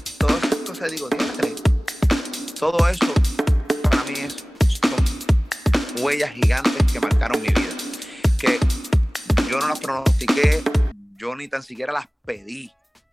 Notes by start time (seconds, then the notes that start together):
0.06 open hi-hat, shaker
0.21 finger snap, kick, closed hi-hat, shaker
0.29 snare, shaker
0.43 snare, closed hi-hat
0.52 open hi-hat, high bongo, shaker
0.66 closed hi-hat, shaker
0.74 shaker
0.89 closed hi-hat
0.97 open hi-hat, shaker
1.12 closed hi-hat, high bongo, shaker
1.20 snare, shaker
1.34 closed hi-hat
1.43 finger snap, open hi-hat, high bongo, shaker
1.57 closed hi-hat, shaker
1.65 kick, closed hi-hat, shaker
1.88 finger snap, open hi-hat, shaker
2.02 kick, shaker
2.11 snare, shaker
2.25 closed hi-hat
2.34 open hi-hat, shaker
2.48 closed hi-hat, shaker
2.56 closed hi-hat, shaker
2.79 finger snap, kick, open hi-hat, shaker
2.94 closed hi-hat, shaker
3.02 snare, shaker
3.16 kick, closed hi-hat
3.24 open hi-hat, shaker
3.39 high bongo, shaker
3.47 kick, closed hi-hat, shaker
3.70 finger snap, open hi-hat, high bongo, shaker
3.84 kick, shaker
3.93 snare, shaker
4.07 closed hi-hat
4.15 open hi-hat, shaker
4.30 closed hi-hat, shaker
4.38 closed hi-hat, shaker
4.61 finger snap, kick, open hi-hat, shaker
4.75 closed hi-hat, shaker
4.84 snare, shaker
4.98 kick, closed hi-hat
5.06 open hi-hat, shaker
5.21 closed hi-hat, shaker
5.29 kick, closed hi-hat, shaker
5.52 finger snap, open hi-hat, shaker
5.66 kick, shaker
5.74 snare, shaker
5.89 closed hi-hat
5.97 open hi-hat, shaker
6.12 closed hi-hat, shaker
6.20 closed hi-hat, shaker
6.43 finger snap, kick, open hi-hat, shaker
6.57 closed hi-hat, shaker
6.65 snare, shaker
6.80 kick, closed hi-hat
6.88 open hi-hat, shaker
7.03 high bongo, shaker
7.11 kick, closed hi-hat, shaker
7.34 finger snap, open hi-hat, high bongo, shaker
7.48 kick, shaker
7.56 snare, shaker
7.71 closed hi-hat
7.79 open hi-hat, shaker
7.94 closed hi-hat, shaker
8.02 closed hi-hat, shaker
8.24 finger snap, kick, open hi-hat, shaker
8.39 closed hi-hat, shaker
8.47 snare, shaker
8.62 kick, closed hi-hat
8.70 open hi-hat, shaker
8.84 closed hi-hat, shaker
8.93 kick, closed hi-hat, shaker
9.15 finger snap, open hi-hat, shaker
9.30 kick, shaker
9.38 snare, shaker
9.53 closed hi-hat
9.61 open hi-hat, shaker
9.75 closed hi-hat, shaker
9.84 closed hi-hat, shaker
10.06 finger snap, kick, open hi-hat, shaker
10.21 closed hi-hat, shaker
10.29 snare, shaker
10.43 kick, closed hi-hat
10.52 open hi-hat, shaker
10.66 closed hi-hat, high bongo, shaker
10.74 kick, closed hi-hat, shaker